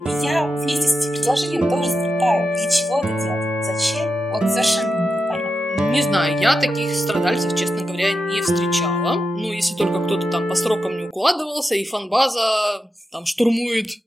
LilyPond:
<<
  \new Staff \with { instrumentName = "Clarinet" } { \time 12/8 \key d \minor \tempo 4. = 44 a'4. d''4. cis''4 d''8 e''4 cis''8 | d''4 bes'8 a'4 g'8 f'4 r8 a'4. | }
  \new Staff \with { instrumentName = "Nylon-string guitar" } { \clef bass \time 12/8 \key d \minor d4. <f a>4. a,4. <g bes>4. | d4. <f d'>4. f4. <f d'>4. | }
>>